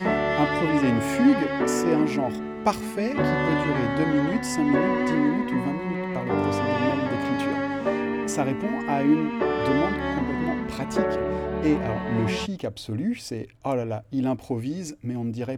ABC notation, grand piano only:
X:1
M:4/4
L:1/8
Q:1/4=77
K:D
V:1 name="Grand piano"
[A,FAe]4 [DFAd]4 | [B,FBc]4 [DFBc]4 | [D,G_B]4 [DGd]4 | [DFAd]4 [DFAc]4 |]
V:2 name="Grand piano" clef=bass
[D,,D,]8 | [D,,D,]8 | [G,,,G,,]8 | [D,,D,]8 |]